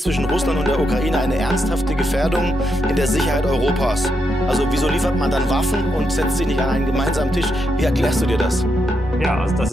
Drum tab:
SD |--r--r---r--r---|r--r---r--r---r-|-r---r--r---r--r|---r--r---r--r--|

SD |--r--r---r--r---|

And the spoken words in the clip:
zwischen Russland und der Ukraine eine ernsthafte Gefährdung in der Sicherheit Europas. Also wieso liefert man dann Waffen und setzt sich nicht an einen gemeinsamen Tisch? Wie erklärst du dir das? Ja, also das